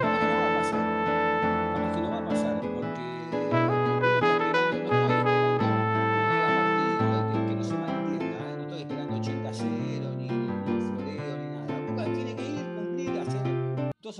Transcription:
<<
  \new Staff \with { instrumentName = "Trumpet" } { \time 4/4 \key a \minor \tempo 4 = 86 a'4 a'2~ a'8 r8 | r4 e'16 gis'8 b'16 gis'16 a'16 b'8 gis'16 a'16 gis'8 | a'2. r4 | \key d \minor r1 |
r1 | }
  \new Staff \with { instrumentName = "Nylon-string guitar" } { \time 4/4 \key a \minor << { <e a d'>16 <e a d'>8. <e a d'>8 <e a d'>8 <e a d'>8 <e a d'>8. <e a d'>8 <b d' gis'>16~ | <b d' gis'>16 r8 <b d' gis'>8. <b d' gis'>8 <b d' gis'>8 r16 <b d' gis'>8 <b d' gis'>8. | <g c' e'>16 r16 <g c' e'>8 r16 <g c' e'>8. <g c' e'>16 r16 <g c' e'>8. <g c' e'>8 <c' f' a'>16~ | \key d \minor <c' f' a'>8 r16 <c' f' a'>8 <c' f' a'>8 <g bes f'>4 <g bes f'>8 <g bes f'>8 <c' f' a'>16~ |
<c' f' a'>8. <c' f' a'>8 <c' f' a'>8 <c' f' g'>4 <c' f' g'>8 <c' f' g'>8 <c' d' a'>16 | } \\ { f,4 f,4 f,4 f,4 | e4 b,4 e4 b,4 | a,4 e4 a,4 e4 | d4 a,4 c4 g,4 |
d4 a,4 f4 c4 | } >> }
>>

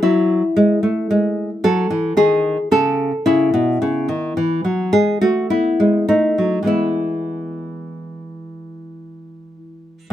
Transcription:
\new Staff \with { instrumentName = "Nylon-string guitar" } { \clef bass \time 3/4 \key e \major \tempo 4 = 53 << { e'4. a'8 gis'8 a'8 | e'4. gis'16 fis'16 e'8 dis'8 | e'2~ e'8 r8 | } \\ { fis8 gis16 a16 gis8 fis16 e16 dis8 cis8 | cis16 b,16 cis16 dis16 e16 fis16 gis16 a16 b16 gis16 a16 fis16 | <e gis b>2. | } >> }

